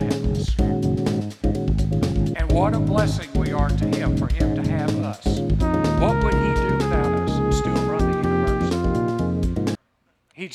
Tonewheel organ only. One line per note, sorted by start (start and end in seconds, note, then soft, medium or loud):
0.00 0.42 A#2 medium
0.00 0.42 D#3 medium
0.00 0.42 G#3 medium
0.00 0.42 C#4 medium
0.00 0.42 G#4 medium
0.59 1.20 A#2 medium
0.59 1.20 D#3 medium
0.59 1.20 G#3 medium
0.59 1.20 C#4 medium
0.59 1.20 F#4 loud
1.44 1.51 A#2 medium
1.44 1.51 D#3 medium
1.44 1.51 G#3 medium
1.44 1.51 C#4 medium
1.44 1.51 F4 medium
1.55 1.72 A#2 medium
1.55 1.72 D#3 medium
1.55 1.72 G#3 medium
1.55 1.72 C#4 medium
1.55 1.72 F#4 medium
1.79 1.85 C#4 soft
1.79 1.85 F#4 soft
1.91 2.34 A#2 medium
1.91 2.33 D#3 medium
1.91 2.34 G#3 medium
1.91 2.33 C#4 medium
1.91 2.34 F4 medium
2.49 3.11 A#2 medium
2.49 3.11 D#3 medium
2.49 3.11 G#3 medium
2.49 3.11 C#4 medium
2.49 3.11 D#4 loud
3.35 3.42 A#2 medium
3.35 3.42 D#3 medium
3.35 3.42 G#3 medium
3.35 3.42 C#4 medium
3.35 3.42 F#4 medium
3.45 3.63 A#2 medium
3.45 3.63 D#3 medium
3.45 3.63 G#3 medium
3.45 3.63 C#4 medium
3.45 3.63 F#4 medium
3.70 3.76 C#4 soft
3.70 3.76 F4 soft
3.82 4.24 A#2 medium
3.82 4.24 D#3 medium
3.82 4.24 G#3 medium
3.82 4.24 C#4 medium
3.82 4.24 D#4 medium
4.40 5.01 A#2 medium
4.40 5.02 D#3 medium
4.40 5.02 G#3 medium
4.40 5.02 C#4 medium
4.40 5.02 D#4 loud
5.26 5.33 A#2 medium
5.26 5.33 D#3 medium
5.26 5.33 G#3 medium
5.26 5.33 C#4 medium
5.26 5.33 F#4 medium
5.36 5.54 A#2 medium
5.36 5.54 D#3 medium
5.36 5.54 G#3 medium
5.36 5.54 C#4 medium
5.36 5.54 F4 medium
5.61 5.67 C#4 soft
5.61 5.67 F#4 soft
5.73 6.16 A#2 medium
5.73 6.16 D#3 medium
5.73 6.16 G#3 medium
5.73 6.16 C#4 medium
5.73 6.16 F4 medium
6.32 6.76 C3 medium
6.32 6.75 F3 medium
6.32 6.76 A#3 medium
6.32 6.76 D#4 medium
6.32 6.75 G#4 medium
6.93 7.18 C3 medium
6.93 7.18 F3 medium
6.93 7.19 A#3 medium
6.93 7.19 D#4 medium
6.93 7.18 G#4 medium
7.27 7.53 C3 medium
7.27 7.53 F3 medium
7.27 7.53 A#3 medium
7.27 7.53 D#4 medium
7.27 7.53 G#4 medium
7.64 7.98 C3 medium
7.64 7.98 F3 medium
7.64 7.98 A#3 medium
7.64 7.98 D#4 medium
7.64 7.98 G#4 medium
7.99 8.67 C3 medium
7.99 8.67 F3 medium
7.99 8.67 A#3 medium
7.99 8.67 D#4 medium
7.99 8.67 G4 medium
8.84 9.10 C3 medium
8.84 9.10 F3 medium
8.84 9.10 A#3 medium
8.84 9.10 D#4 medium
8.84 9.10 G4 medium
9.19 9.45 C3 medium
9.19 9.45 F3 medium
9.19 9.45 A#3 medium
9.19 9.45 D#4 medium
9.19 9.45 G#4 medium
9.56 9.75 C3 medium
9.56 9.75 F3 medium
9.56 9.75 A#3 medium
9.56 9.75 D#4 medium
9.56 9.75 F4 medium
9.67 9.75 G#5 medium